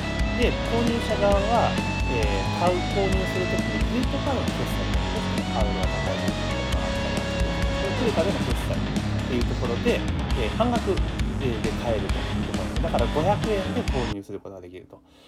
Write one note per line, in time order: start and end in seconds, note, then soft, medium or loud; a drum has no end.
0.00 0.19 C#1 loud
0.00 0.41 C#2 medium
0.00 0.42 G#2 loud
0.00 0.43 C#3 loud
0.00 0.47 E5 medium
0.19 0.41 C#1 medium
0.19 kick medium
0.19 crash medium
0.42 0.64 C#1 loud
0.42 1.31 C#2 medium
0.42 1.32 G#2 medium
0.42 1.32 C#3 medium
0.42 0.88 C#5 loud
0.42 kick loud
0.42 crash medium
0.65 0.86 G#1 medium
0.65 crash medium
0.76 snare soft
0.87 1.09 C#1 loud
0.87 1.20 B4 medium
0.87 snare loud
0.87 crash medium
1.09 1.32 C#1 medium
1.09 crash medium
1.31 1.54 F#1 medium
1.31 2.21 F#2 loud
1.31 2.22 C#3 loud
1.31 2.23 F#3 loud
1.31 1.79 C#5 loud
1.31 kick loud
1.31 crash medium
1.55 1.77 F#1 medium
1.55 crash medium
1.76 2.20 F#1 medium
1.76 2.21 A5 loud
1.76 snare loud
1.76 crash medium
2.00 kick medium
2.00 crash medium
2.21 2.44 G#1 loud
2.21 3.12 E2 loud
2.21 3.12 B2 medium
2.21 2.69 G#5 loud
2.21 kick loud
2.21 crash loud
2.25 3.13 E3 loud
2.45 2.66 G#2 medium
2.45 crash medium
2.56 snare soft
2.66 2.89 G#1 medium
2.66 3.14 F#5 loud
2.66 snare loud
2.66 crash medium
2.90 3.12 G#1 medium
2.90 crash medium
3.12 3.55 A1 loud
3.12 4.01 A2 loud
3.12 4.03 E3 loud
3.12 4.05 A3 loud
3.12 3.77 E5 medium
3.12 kick loud
3.12 crash medium
3.35 crash medium
3.58 3.79 A1 loud
3.58 snare loud
3.58 crash medium
3.81 4.02 A1 medium
3.81 kick medium
3.81 crash medium
4.03 4.25 A1 loud
4.03 4.91 A2 medium
4.03 4.92 E3 medium
4.03 4.93 A3 medium
4.03 kick loud
4.03 crash medium
4.26 4.47 E2 medium
4.26 crash medium
4.48 4.70 A1 loud
4.48 snare loud
4.48 crash medium
4.71 4.92 G#1 loud
4.71 crash medium
4.91 5.15 F#1 medium
4.91 5.81 F#2 loud
4.91 5.82 C#3 loud
4.91 kick loud
4.91 crash medium
4.96 5.83 F#3 loud
5.16 5.37 F#1 medium
5.16 crash medium
5.38 5.80 F#1 loud
5.38 5.85 F#5 loud
5.38 snare loud
5.38 crash medium
5.60 kick medium
5.60 crash medium
5.82 6.04 C#2 loud
5.82 6.71 F#2 medium
5.82 6.71 C#3 medium
5.82 6.72 F#3 medium
5.82 kick loud
5.82 crash loud
5.86 6.07 E5 loud
6.05 6.26 F#2 medium
6.05 6.53 D#5 medium
6.05 crash medium
6.17 snare soft
6.27 6.49 F#1 loud
6.27 snare loud
6.27 crash medium
6.49 6.71 B1 medium
6.49 6.72 C#5 medium
6.49 crash medium
6.72 7.15 C#1 loud
6.72 7.60 C#2 loud
6.72 7.61 G#2 loud
6.72 7.62 C#3 loud
6.72 8.03 C#5 medium
6.72 kick loud
6.72 crash loud
6.95 crash medium
7.17 7.38 C#1 loud
7.17 snare loud
7.17 crash medium
7.40 7.61 C#1 loud
7.40 kick medium
7.40 crash medium
7.61 7.83 C#1 loud
7.61 8.50 C#2 medium
7.61 8.50 G#2 medium
7.61 8.51 C#3 medium
7.61 kick loud
7.61 crash medium
7.85 8.06 G#1 medium
7.85 crash medium
7.96 snare soft
8.07 8.28 C#1 medium
8.07 snare medium
8.18 snare medium
8.29 8.51 C#1 medium
8.29 snare medium
8.40 snare medium
8.50 8.72 C#1 loud
8.50 8.62 C#2 medium
8.50 8.62 G#2 medium
8.50 8.62 C#3 loud
8.50 kick loud
8.50 crash medium
8.63 8.74 C#2 medium
8.63 8.74 G#2 medium
8.73 8.96 G#1 loud
8.73 8.85 C#2 medium
8.73 8.85 G#2 medium
8.73 crash medium
8.86 8.96 C#2 medium
8.86 8.96 G#2 medium
8.96 9.38 C#1 loud
8.96 9.17 C#2 medium
8.96 9.17 G#2 medium
8.96 snare loud
8.96 crash medium
9.19 9.30 C#2 medium
9.19 9.30 G#2 medium
9.19 crash medium
9.32 9.41 C#2 medium
9.32 9.42 G#2 medium
9.41 9.62 G#1 loud
9.41 9.62 C#2 medium
9.41 9.62 G#2 medium
9.41 kick loud
9.41 crash medium
9.64 9.84 F#1 medium
9.64 9.75 C#2 medium
9.64 9.75 G#2 medium
9.64 crash medium
9.76 9.86 C#2 medium
9.76 9.86 G#2 medium
9.86 10.28 B1 medium
9.86 9.98 C#2 medium
9.86 9.98 G#2 medium
9.86 snare medium
9.99 10.09 C#2 medium
9.99 10.09 G#2 medium
10.08 10.20 C#2 medium
10.08 10.19 G#2 medium
10.08 mid tom medium
10.19 10.29 C#2 medium
10.19 10.30 G#2 medium
10.19 floor tom medium
10.31 10.45 C#1 medium
10.31 10.52 C#2 medium
10.31 10.52 G#2 medium
10.31 10.52 C#3 loud
10.31 kick loud
10.31 open hi-hat medium
10.53 10.67 B1 medium
10.53 10.62 C#2 medium
10.53 10.62 G#2 medium
10.63 10.73 C#2 medium
10.63 10.72 G#2 medium
10.74 10.95 C#2 medium
10.74 10.89 C#2 medium
10.74 10.94 G#2 medium
10.74 snare loud
10.74 open hi-hat medium
10.97 11.12 C#1 medium
10.97 11.08 C#2 medium
10.97 11.07 G#2 medium
10.97 kick medium
11.09 11.19 C#2 medium
11.09 11.19 G#2 medium
11.18 11.34 F#1 loud
11.18 11.40 C#2 medium
11.18 11.40 G#2 medium
11.18 kick loud
11.18 open hi-hat medium
11.42 11.56 C#1 medium
11.42 11.53 C#2 medium
11.42 11.52 G#2 medium
11.54 11.64 C#2 medium
11.54 11.64 G#2 medium
11.63 11.78 E1 medium
11.63 11.85 C#2 medium
11.63 11.85 G#2 medium
11.63 snare loud
11.63 open hi-hat medium
11.86 12.01 C#1 medium
11.86 11.98 C#2 medium
11.86 11.98 G#2 medium
11.99 12.09 C#2 medium
11.99 12.10 G#2 medium
12.09 12.24 C#1 loud
12.09 12.31 C#2 medium
12.09 12.30 G#2 loud
12.09 12.31 C#3 loud
12.09 kick loud
12.09 open hi-hat medium
12.31 12.45 C#1 medium
12.31 12.42 C#2 medium
12.31 12.41 G#2 medium
12.43 12.53 C#2 medium
12.43 12.53 G#2 medium
12.54 12.68 C#1 medium
12.54 12.74 C#2 medium
12.54 12.74 G#2 medium
12.54 snare loud
12.54 open hi-hat medium
12.76 12.91 F#1 medium
12.76 12.87 C#2 medium
12.76 12.86 G#2 medium
12.76 kick medium
12.88 12.98 C#2 medium
12.88 12.99 G#2 medium
12.99 13.13 G1 loud
12.99 13.19 G2 medium
12.99 13.19 D3 medium
12.99 13.20 G3 loud
12.99 kick loud
12.99 open hi-hat medium
13.20 13.34 A1 medium
13.20 13.30 G2 medium
13.20 13.30 D3 medium
13.31 13.41 G2 medium
13.31 13.43 D3 medium
13.41 13.56 G#1 medium
13.41 13.63 G#2 loud
13.41 13.64 D#3 medium
13.41 13.64 G#3 loud
13.41 snare loud
13.41 open hi-hat medium
13.65 13.79 F#2 medium
13.65 13.75 G#2 medium
13.65 13.74 D#3 medium
13.76 13.88 G#2 medium
13.76 13.87 D#3 medium
13.87 14.01 C#1 medium
13.87 14.09 C#2 medium
13.87 14.09 G#2 loud
13.87 14.09 C#3 loud
13.87 kick loud
13.87 crash loud
14.09 14.13 B1 medium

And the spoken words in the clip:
で、購入者側は、えー、買う、購入するときにクレジットカードも決済しない。これちょっとね、ハードルが高い部分も若干あるかなって気がするんですけど、クレカでの決済っていうところで、えー、半額で買えるというところなんですね。だから500円で購入することができると。